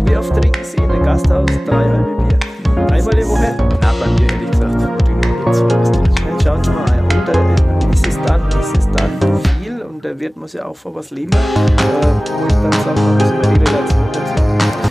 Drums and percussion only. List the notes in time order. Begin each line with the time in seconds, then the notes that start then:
0.07 kick
0.43 kick
0.54 finger snap
0.78 kick
1.25 kick
1.48 finger snap
2.30 kick
2.41 finger snap
2.65 kick
2.89 kick
3.12 kick
3.35 high tom
3.47 mid tom
3.59 mid tom
3.71 floor tom
3.82 kick, crash
4.18 kick
4.29 finger snap
4.53 kick
5.00 kick
5.23 finger snap
5.70 closed hi-hat
5.94 closed hi-hat
6.05 kick
6.17 finger snap, closed hi-hat
6.40 kick, closed hi-hat
6.64 closed hi-hat
6.87 kick, closed hi-hat
7.10 finger snap, closed hi-hat
7.34 closed hi-hat
7.57 kick, closed hi-hat
7.81 closed hi-hat
7.93 kick
8.04 finger snap, closed hi-hat
8.27 kick, closed hi-hat
8.51 closed hi-hat
8.75 kick, closed hi-hat
8.98 finger snap, closed hi-hat
9.22 closed hi-hat
9.45 kick, snare
11.32 kick, closed hi-hat, crash, tambourine
11.56 closed hi-hat, tambourine
11.68 kick
11.79 snare, clap, closed hi-hat, tambourine
12.02 kick, closed hi-hat, tambourine
12.26 closed hi-hat, tambourine
12.38 tambourine
12.49 kick, closed hi-hat, tambourine
12.73 snare, clap, closed hi-hat, tambourine
12.96 open hi-hat, tambourine
13.19 closed hi-hat, tambourine
13.43 closed hi-hat, tambourine
13.55 kick
13.66 snare, clap, closed hi-hat, tambourine
13.90 kick, closed hi-hat, tambourine
14.14 closed hi-hat, tambourine
14.25 tambourine
14.37 kick, closed hi-hat, tambourine
14.49 tambourine
14.60 snare, clap, closed hi-hat, tambourine
14.84 open hi-hat, tambourine